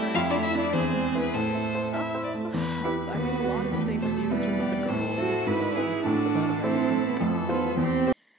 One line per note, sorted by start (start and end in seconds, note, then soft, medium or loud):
0.00 0.12 G2 medium
0.00 0.16 A3 soft
0.00 0.18 E4 medium
0.00 0.72 E4 medium
0.00 0.18 C#5 medium
0.15 0.72 F2 medium
0.15 0.21 F4 medium
0.15 0.21 F5 medium
0.30 0.36 D4 medium
0.30 0.36 D5 medium
0.35 0.66 A3 soft
0.44 0.61 E4 medium
0.44 0.59 E5 medium
0.55 0.72 D4 soft
0.55 0.72 D5 soft
0.59 0.75 D4 medium
0.59 0.74 D5 medium
0.73 1.32 E2 soft
0.73 1.20 C4 medium
0.73 1.35 G#4 medium
0.73 1.18 C5 medium
0.93 1.26 G#3 soft
1.15 1.35 B3 soft
1.15 1.33 E4 soft
1.15 1.33 B4 soft
1.20 1.36 B4 medium
1.33 2.51 A2 soft
1.33 1.94 A3 soft
1.33 1.95 A4 soft
1.33 1.89 C5 soft
1.55 1.87 E4 soft
1.75 2.07 C5 soft
1.94 2.27 E4 soft
1.94 2.23 E5 soft
2.15 2.47 C5 soft
2.24 2.32 D5 soft
2.34 2.54 A3 soft
2.54 3.12 E2 soft
2.54 3.10 B4 soft
2.84 2.92 E4 medium
2.84 3.11 G4 soft
2.84 3.12 B4 soft
3.13 3.71 D#2 soft
3.13 3.60 B3 medium
3.13 3.69 F#4 soft
3.13 3.71 B4 soft
3.44 3.70 F#4 soft
3.44 3.70 B4 soft
3.59 3.73 G3 medium
3.71 4.86 E2 soft
3.71 4.32 A3 medium
3.71 3.80 G4 soft
3.71 3.81 B4 soft
4.02 4.49 B2 soft
4.02 4.33 A4 soft
4.02 4.10 C5 soft
4.30 4.89 G3 medium
4.30 4.57 B3 soft
4.30 4.57 E4 soft
4.30 4.58 B4 soft
4.30 4.62 B4 soft
4.30 4.90 D5 soft
4.60 4.89 B3 soft
4.60 4.91 G4 soft
4.89 5.46 A2 soft
4.89 5.48 A4 soft
4.89 5.48 C5 soft
5.18 5.44 E4 soft
5.18 5.48 F#4 medium
5.18 5.44 A4 soft
5.46 6.03 G#2 soft
5.46 6.04 E4 medium
5.46 5.75 B4 soft
5.46 5.77 B4 soft
5.75 6.02 E4 soft
5.75 5.83 G#4 soft
5.75 6.05 G#4 soft
5.75 6.03 B4 soft
6.03 7.18 A2 soft
6.03 6.62 D4 medium
6.03 6.64 F#4 soft
6.03 6.62 A4 soft
6.35 6.81 E3 soft
6.63 6.89 A3 soft
6.63 7.06 C4 medium
6.63 7.23 E4 soft
6.63 6.89 E4 soft
6.63 7.20 A4 soft
6.63 6.89 C5 soft
6.92 7.21 A3 soft
7.07 7.20 B3 medium
7.20 7.77 F2 soft
7.20 7.28 A3 medium
7.20 7.78 A4 medium
7.49 7.78 B3 medium
7.49 7.75 F4 soft
7.49 7.76 C5 soft
7.49 7.72 C5 soft
7.77 8.13 E2 soft
7.77 8.13 C4 medium
7.77 8.13 G4 medium
8.07 8.13 G4 soft
8.07 8.13 C5 soft